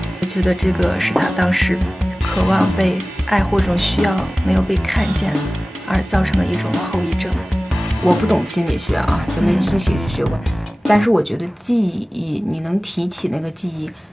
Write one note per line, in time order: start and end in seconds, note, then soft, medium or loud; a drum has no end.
0.03 ride medium
0.23 ride loud
0.42 kick medium
0.42 snare soft
0.42 ride medium
0.62 0.79 E2 loud
0.62 kick medium
0.62 ride medium
0.82 0.99 F#2 loud
0.82 kick loud
0.82 ride loud
1.02 1.22 A2 medium
1.02 ride medium
1.22 1.30 F#3 medium
1.22 snare loud
1.22 ride loud
1.41 1.49 F#2 medium
1.41 ride medium
1.61 1.83 F#3 medium
1.61 kick loud
1.61 ride loud
1.81 1.89 F#2 medium
1.81 kick medium
1.81 ride medium
2.01 2.09 F#3 medium
2.01 kick medium
2.01 ride medium
2.21 2.37 A1 loud
2.21 kick loud
2.21 crash loud
2.41 2.48 A2 medium
2.41 kick medium
2.41 ride medium
2.50 2.66 A2 medium
2.61 snare loud
2.61 ride loud
2.69 2.85 E2 medium
2.80 ride medium
3.00 snare soft
3.00 ride loud
3.19 kick medium
3.19 snare soft
3.19 ride medium
3.38 3.55 A1 loud
3.38 kick medium
3.38 ride medium
3.59 3.75 E1 loud
3.59 kick loud
3.59 ride loud
3.77 3.98 G#1 medium
3.77 ride medium
3.98 4.06 E2 medium
3.98 snare loud
3.98 ride loud
4.18 4.26 E1 medium
4.18 ride medium
4.37 4.57 E2 medium
4.37 kick loud
4.37 ride loud
4.57 4.65 E1 medium
4.57 kick medium
4.57 ride medium
4.76 4.84 E2 medium
4.76 kick medium
4.76 ride medium
4.96 5.12 D2 loud
4.96 kick loud
4.96 crash loud
5.16 5.24 D3 medium
5.16 kick medium
5.16 snare soft
5.16 ride medium
5.26 5.42 D3 medium
5.35 snare loud
5.35 ride medium
5.45 5.61 A1 medium
5.55 ride medium
5.75 snare soft
5.75 ride medium
5.95 kick medium
5.95 snare soft
5.95 ride medium
6.14 6.30 D2 medium
6.14 kick medium
6.14 ride medium
6.33 6.50 F#2 loud
6.33 kick loud
6.33 ride loud
6.54 6.75 A2 medium
6.54 snare soft
6.54 ride medium
6.73 6.81 F#3 medium
6.73 snare loud
6.73 ride loud
6.93 7.01 F#2 medium
6.93 ride medium
7.12 7.34 F#3 medium
7.12 kick loud
7.12 ride loud
7.32 7.40 F#2 medium
7.32 kick medium
7.32 ride medium
7.52 7.60 F#3 medium
7.52 kick medium
7.52 ride medium
7.71 7.88 A1 loud
7.71 kick loud
7.71 crash loud
7.91 7.99 A2 medium
7.91 kick medium
7.91 ride medium
8.01 8.17 A2 medium
8.11 snare loud
8.11 ride medium
8.20 8.36 E2 medium
8.30 ride medium
8.50 ride medium
8.69 kick medium
8.69 ride medium
8.89 9.05 B1 loud
8.89 kick medium
8.89 snare soft
8.89 ride medium
9.08 9.25 E1 loud
9.08 kick loud
9.08 snare medium
9.27 9.49 G#1 medium
9.27 snare medium
9.47 9.56 E2 medium
9.67 9.75 E1 medium
9.67 mid tom medium
9.87 10.07 E2 medium
9.87 kick loud
9.87 mid tom medium
10.06 10.14 E1 medium
10.06 floor tom medium
10.26 10.34 G#1 medium
10.26 floor tom loud
10.46 10.62 A1 medium
10.46 kick loud
10.46 closed hi-hat medium
10.66 closed hi-hat medium
10.85 snare loud
10.85 closed hi-hat medium
10.95 11.03 A2 medium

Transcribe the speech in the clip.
我觉得这个是他当时渴望被爱或这种需要没有被看见而造成的一种后遗症。我不懂心理学啊，就没具体去学过，但是我觉得记忆，你能提起那个记忆。